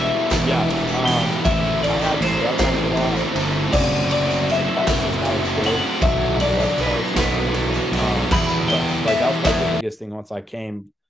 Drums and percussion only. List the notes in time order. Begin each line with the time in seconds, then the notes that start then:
0.30 kick, snare, ride, tambourine
0.70 ride
0.88 tambourine
1.07 ride
1.45 kick, ride, tambourine
1.64 tambourine
1.84 ride
2.01 tambourine
2.22 ride
2.58 kick, snare, ride, tambourine
2.97 ride
3.17 tambourine
3.36 ride
3.73 kick, crash, tambourine
3.92 tambourine
4.11 ride
4.30 tambourine
4.50 ride
4.87 kick, snare, ride, tambourine
5.25 ride
5.45 tambourine
5.64 ride
6.01 kick, ride, tambourine
6.21 tambourine
6.40 ride, tambourine
6.60 tambourine
6.78 ride, tambourine
7.16 kick, snare, ride, tambourine
7.36 tambourine
7.54 ride
7.74 tambourine
7.93 ride
8.31 kick, tambourine, crash
8.50 tambourine
8.70 ride
8.89 tambourine
9.08 ride
9.45 kick, snare, ride, tambourine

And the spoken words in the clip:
Yeah, um, I hadn't duck hunted a lot. Mm-hmm. Um, it was probably it's just not as big on the west coast. Um, but like that was probably the biggest thing once I came